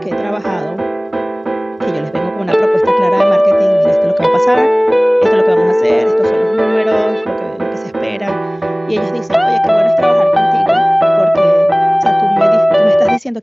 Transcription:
0.11 upright piano A3 E4 G4 B4 C5
0.44 upright piano A3 E4 G4 B4 D5
0.78 upright piano A3 E4 G4 B4 C5
1.13 upright piano A3 E4 G4 B4 C5
1.46 upright piano A3 E4 G4 B4 C5
1.80 upright piano A3 E4 G4 B4 C5
2.15 upright piano A3 E4 G4 B4 C5
2.48 upright piano A3 E4 G4 B4 D5
2.53 electric slide guitar A4
2.83 upright piano A3 E4 G4 B4 C5
2.87 electric slide guitar B4
3.17 upright piano A3 E4 G4 B4 C5, electric slide guitar D5
3.51 upright piano A3 E4 G4 B4 D5
3.85 upright piano A3 E4 G4 B4 C5
4.19 upright piano A3 E4 G4 B4 C5
4.24 electric slide guitar B4
4.54 upright piano A3 E4 G4 B4 D5, electric slide guitar A4
4.87 upright piano A3 E4 G4 B4 C5
4.92 electric slide guitar B4
5.21 upright piano A3 E4 G4 B4 D5
5.25 electric slide guitar A4
5.56 upright piano A3 E4 G4 B4 C5
5.89 upright piano A3 E4 G4 B4 D5
6.23 upright piano A3 E4 G4 B4 C5
6.58 upright piano A3 E4 G4 B4 D5
6.91 upright piano A3 E4 G4 B4 C5
7.26 upright piano A3 E4 G4 B4 C5
7.60 upright piano A3 E4 G4 B4 C5
7.94 upright piano A3 E4 G4 B4 C5
8.27 upright piano E3 F#4 G4 B4 D5
8.62 upright piano E3 F#4 G4 B4 D5
8.96 upright piano E3 F#4 G4 B4 D5
9.30 upright piano E3 F#4 G4 B4 D5
9.34 electric slide guitar G5
9.64 upright piano E3 F#4 G4 B4 D5
9.69 electric slide guitar E5
9.98 upright piano E3 F#4 G4 B4 D5
10.03 electric slide guitar D5
10.33 upright piano E3 F#4 G4 B4 D5, electric slide guitar G5
10.66 upright piano E3 F#4 G4 B4 D5, electric slide guitar G5
11.01 upright piano E3 F#4 G4 B4 D5, electric slide guitar E5
11.35 upright piano E3 F#4 G4 B4 D5, electric slide guitar D5
11.68 upright piano E3 F#4 G4 B4 E5, electric slide guitar G5
12.03 upright piano E3 F#4 G4 B4 D5, electric slide guitar G5
12.36 upright piano E3 F#4 G4 B4 E5
12.41 electric slide guitar E5
12.70 upright piano E3 F#4 G4 B4 E5, electric slide guitar D5
13.05 upright piano E3 F#4 G4 B4 E5, electric slide guitar G5

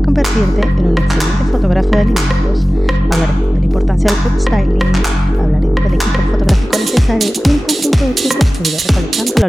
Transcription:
Already playing: wobble bass F#1
0.25 clap
0.63 cross-stick
0.97 cross-stick
1.11 clap
1.21 clap
1.93 cross-stick
2.17 clap
2.31 cross-stick
2.89 cross-stick
3.13 clap
4.09 clap
4.47 cross-stick
4.81 cross-stick
4.95 clap
5.05 clap
5.77 cross-stick
6.01 clap
6.14 cross-stick
6.49 wobble bass F#1, kick, snare, closed hi-hat, shaker
6.73 wobble bass F#1, cross-stick, open hi-hat, shaker
6.87 open hi-hat, shaker
6.97 wobble bass F#1, kick, snare, closed hi-hat, shaker
7.21 open hi-hat, shaker
7.28 closed hi-hat
7.34 wobble bass A1, closed hi-hat, shaker
7.45 kick, snare, closed hi-hat, shaker
7.69 wobble bass F#1, open hi-hat, shaker
7.82 closed hi-hat, shaker
7.93 kick, snare, closed hi-hat, shaker
8.06 wobble bass E1
8.17 open hi-hat, shaker
8.31 cross-stick, closed hi-hat, shaker
8.41 kick, snare, closed hi-hat, shaker
8.54 closed hi-hat
8.65 open hi-hat, shaker
8.78 open hi-hat, shaker
8.89 wobble bass F#1, kick, snare, closed hi-hat, shaker
9.13 open hi-hat, shaker
9.20 closed hi-hat
9.26 wobble bass A1, closed hi-hat, shaker
9.37 kick, snare, closed hi-hat, shaker

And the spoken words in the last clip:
convertirte en un excelente fotógrafo de alimentos. Hablaremos de la importancia del food styling, hablaremos del equipo fotográfico necesario y un conjunto de trucos que he ido recolectando a lo